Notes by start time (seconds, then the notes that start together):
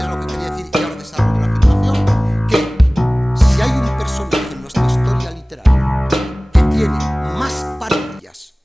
Already playing: D2
0.28 closed hi-hat
0.73 cross-stick, closed hi-hat
1.16 A1, closed hi-hat
1.62 G1, kick, closed hi-hat
1.93 cross-stick
2.07 A1, closed hi-hat
2.51 cross-stick, closed hi-hat
2.80 kick
2.95 B1, closed hi-hat
3.40 C2, kick, closed hi-hat
3.86 closed hi-hat
4.31 cross-stick, closed hi-hat
4.74 B1, closed hi-hat
5.04 closed hi-hat
5.20 closed hi-hat
5.65 C2, kick, closed hi-hat
6.10 cross-stick, closed hi-hat
6.54 D2, kick, closed hi-hat
7.00 closed hi-hat
7.45 closed hi-hat
7.89 cross-stick, closed hi-hat